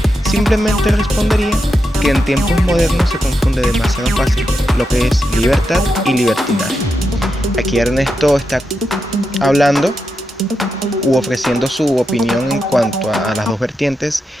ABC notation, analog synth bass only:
X:1
M:4/4
L:1/16
Q:1/4=142
K:Gphr
V:1 name="Analog synth bass" clef=bass
z G,,, G,,, G,,, z2 G,,, G,,, z G,,, G,,, G,,, z2 G,,, G,,, | z G,,, G,,, G,,, z2 G,,, G,,, z G,,, G,,, G,,, z2 G,,, G,,, | z G,,, G,,, G,,, z2 G,,, G,,, z G,,, G,,, G,,, z2 G,,, G,,, | z G,,, G,,, G,,, z2 G,,, G,,, z8 |
z16 | z16 | z16 | z16 |]